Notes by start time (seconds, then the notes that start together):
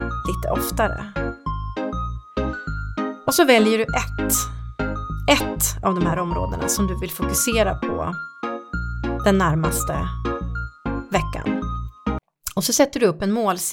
Already playing: A#1
0.11 D#6
0.25 A#1 C#6
0.55 A#3 C#4 F4 A#4 C#5 D#6
0.71 A#1
0.85 F6
1.16 G#1 A#3 C#4 F4 A#4 C#5 F6
1.46 G#1 C6
1.76 G#3 C4 D#4 G#4 C5
1.92 A#1 D#6
2.37 C2 G#3 C4 D#4 G#4 C5 D#6
2.53 F#6
2.67 G#1 F6
2.97 G#3 C4 D#4 G#4 D#5 D#6
3.28 F6
3.58 G#3 C4 D#4 G#4 C5 D#6
3.89 G#1 F6
4.19 G#3 C4 D#4 G#4 C5
4.35 A#1 D#6
4.79 G#1 G#3 C4 D#4 G#4 C5 F6
4.96 D#6
5.10 G#1
5.40 G#3 C4 D#4 G#4 C5
5.56 G#1
5.86 C6
6.01 F#1 G#3 C4 D#4 G#4 C5
6.16 C6
6.31 A#1 A#5
6.61 A#3 C#4 F4 A#4 C#5
6.77 C2 C#6
7.22 C#2 A#3 C#4 F4 A#4 C#5 C#6
7.38 F6
7.52 A#1 D#6
7.82 A#3 C#4 F4 A#4 C5 C#6
8.12 F6
8.43 A#3 C#4 F4 A#4 C#5 D#6
8.73 A#1 F6
9.04 A#3 C#4 F4 A#4 C#5
9.20 C2 D#6
9.64 A#1 A#3 C#4 F4 A#4 C#5 F6
9.80 D#6
9.94 A#1 C#6
10.25 A#3 C#4 F4 A#4 C#5 D#6
10.41 A#1
10.55 F6
10.86 G#1 A#3 C#4 F4 A#4 C5 F6
11.16 G#1 C6
11.46 G#3 C4 D#4 G#4 C5
11.62 A#1 D#6
12.06 C2 G#3 C4 D#4 G#4 A#4 D#6